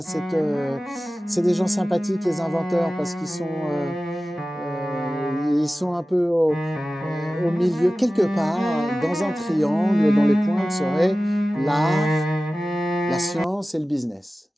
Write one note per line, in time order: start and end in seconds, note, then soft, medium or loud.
0.06 0.38 F#3 medium
0.41 0.56 G#3 medium
0.56 0.68 B3 medium
0.68 0.77 A#3 medium
0.77 0.85 B3 medium
0.86 0.95 C#4 medium
0.95 1.06 B3 medium
1.06 1.17 A#3 medium
1.18 2.24 G#3 medium
2.24 3.30 F#3 medium
3.31 4.35 F3 medium
4.37 5.96 D3 medium
6.50 6.74 D#3 medium
6.76 7.01 C#3 medium
7.00 7.32 D#3 medium
7.33 7.46 E3 medium
7.47 7.57 G3 medium
7.57 7.65 A#3 medium
7.65 7.71 G#3 medium
7.72 7.79 A#3 medium
7.78 7.86 B3 medium
7.86 7.95 A#3 medium
7.96 8.05 G#3 medium
8.06 8.56 G3 medium
8.57 8.87 A#3 medium
8.88 9.02 B3 medium
9.02 9.12 C#4 medium
9.12 9.21 D#4 medium
9.21 9.28 C#4 medium
9.28 9.36 B3 medium
9.37 9.46 A#3 medium
9.47 9.57 G3 medium
9.57 10.56 G#3 loud
10.57 11.06 F#3 medium
11.06 11.55 G#3 medium
11.54 12.54 D#3 loud
12.56 13.35 F3 loud
13.38 13.44 F#3 medium